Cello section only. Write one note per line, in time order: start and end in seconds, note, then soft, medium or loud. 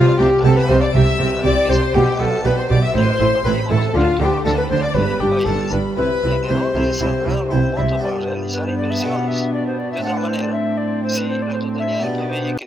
0.19 0.27 C3 medium
0.44 0.52 C3 medium
0.69 0.77 C3 medium
0.95 1.03 C3 medium
1.19 1.27 C3 medium
1.44 1.52 C3 medium
1.69 1.77 C3 medium
1.94 2.02 B2 medium
2.20 2.28 B2 medium
2.45 2.53 B2 medium
2.70 2.78 B2 medium
2.95 3.03 A2 medium
3.20 3.28 A2 medium
3.45 3.53 A2 medium
3.70 3.78 A2 medium
3.95 4.03 D3 medium
4.20 4.28 D3 medium
4.45 4.53 D3 medium
4.71 4.79 D3 medium
4.97 5.05 G2 medium
5.22 5.30 G2 medium
5.47 5.55 G2 medium
5.72 5.80 G2 medium
5.98 6.06 C3 medium
6.24 6.32 C3 medium
6.50 6.58 C3 medium
6.75 6.83 C3 medium
7.01 7.09 C3 medium
7.26 7.34 C3 medium
7.52 7.60 C3 medium
7.77 7.85 C3 medium
8.03 9.00 G2 soft
9.04 10.05 B2 medium
10.05 12.01 A2 soft
12.05 12.58 B2 soft